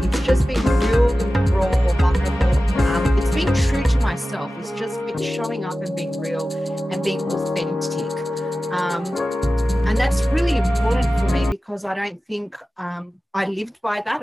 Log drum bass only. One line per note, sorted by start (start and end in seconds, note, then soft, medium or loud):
0.00 0.24 A#1 loud
0.29 0.62 A#1 medium
0.67 0.90 A#1 loud
0.93 1.69 A#1 loud
1.73 1.96 A#1 loud
1.99 2.36 C#2 loud
2.41 2.74 A#1 loud
2.79 3.02 G#1 loud
3.05 3.81 A#1 loud
3.85 4.08 A#1 loud